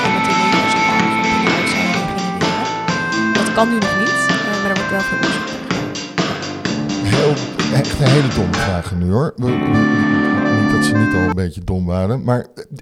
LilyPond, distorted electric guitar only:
\new Staff \with { instrumentName = "Distorted electric guitar" } { \time 4/4 \key a \minor \tempo 4 = 127 <a, e c' e' a'>8 <a, e c' e' a'>8 <a, e c' e' a'>8 <a, e c' e' a'>8 <a, e c' e' a'>8 <a, e c' e' a'>8 <a, e c' e' a'>8 <a, e c' e' a'>8 | r1 | r1 | r1 |
r1 | r1 | }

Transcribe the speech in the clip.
En dat die lever zich dan van binnenuit zou regenereren. Dat kan nu nog niet, uh, maar er wordt wel veel onderzoek naar gedaan. Ja. Heel, echt een hele domme vragen nu hoor. Niet dat ze niet al een beetje dom waren, maar